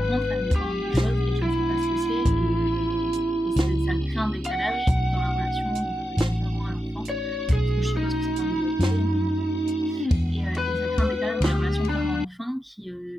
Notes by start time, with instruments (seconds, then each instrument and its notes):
Already playing: fingered electric bass G#1, tonewheel organ G#3 B3 D4 F#5, lead electric guitar B4
0.51 kick, closed hi-hat
0.56 lead electric guitar G4
0.94 fingered electric bass B1, snare, closed hi-hat
1.42 lead electric guitar E4
1.82 closed hi-hat
2.25 fingered electric bass A1, tonewheel organ F3 C4 D4 G#4, kick, closed hi-hat
2.66 tonewheel organ B3 C#4 E4 G4
3.13 closed hi-hat
3.56 fingered electric bass C#2, snare, closed hi-hat
4.44 lead electric guitar F#5, closed hi-hat
4.87 fingered electric bass B1, tonewheel organ A3 C#4 D#4 F#4, kick, closed hi-hat
5.75 closed hi-hat
6.17 fingered electric bass A1, snare, closed hi-hat
7.05 closed hi-hat
7.09 lead electric guitar C#5
7.48 fingered electric bass B1, kick, closed hi-hat
7.53 lead electric guitar G#4
7.97 lead electric guitar D#4
8.36 closed hi-hat
8.79 fingered electric bass F#2, snare, closed hi-hat
9.68 closed hi-hat
10.09 fingered electric bass E2, tonewheel organ G#3 B3 D4 F#5, kick, ride
10.55 lead electric guitar B4, ride
10.98 kick, ride
11.41 fingered electric bass D2, snare, ride
11.45 lead electric guitar G4
11.85 ride
11.89 lead electric guitar D4